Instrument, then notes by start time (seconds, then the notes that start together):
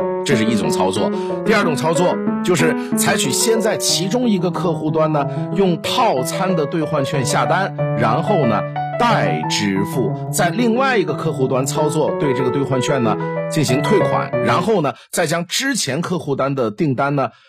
grand piano
0.00 F#3 C#5
0.31 A3 D5
0.47 G#3
0.63 F#3
0.96 G#3
1.13 F#3
1.30 F3 C#5
1.46 G#3
1.62 B3
1.95 C#4 B4
2.11 G#3
2.27 A3 A4
2.59 B3 G#4
2.92 A3
3.08 G#3
3.24 F#3 A4
3.40 B4
3.56 C#5
3.72 D5
3.89 D#3 D#5
4.22 F#3
4.39 E3
4.55 D#3
4.88 E3
5.04 D#3
5.20 C#3 E5
5.36 E3
5.52 G#3
5.85 F#3 C#5
6.17 E3 E5
6.33 D5
6.49 C#5
6.82 D5
6.97 C#5
7.13 D3 B4
7.30 D5
7.46 F#5
7.78 D3 D5
8.11 F#5
8.27 E5
8.43 D5
8.76 F#5
8.93 E5
9.10 D3 D5
9.26 F#5
9.43 E3 A5
9.76 E3 B5
9.93 D3
10.10 C#3
10.27 D3
10.43 E3
10.60 F#3
10.76 G#3
10.92 F#3
11.09 E3 E5
11.25 D3
11.42 C#3
11.58 D3
11.75 E3 A4
12.08 F#3 C#5
12.24 B4
12.40 A4
12.72 B4
12.88 A4
13.04 E3 G#4
13.20 B4
13.36 D5
13.68 D3 E5
13.85 B4
14.00 C#3 C#5
14.33 B2 D5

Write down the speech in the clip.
这是一种操作。第二种操作就是采取先在其中一个客户端呢用套餐的兑换券下单，然后呢代支付，在另外一个客户端操作对这个兑换券呢进行退款，然后呢再将之前客户端的订单呢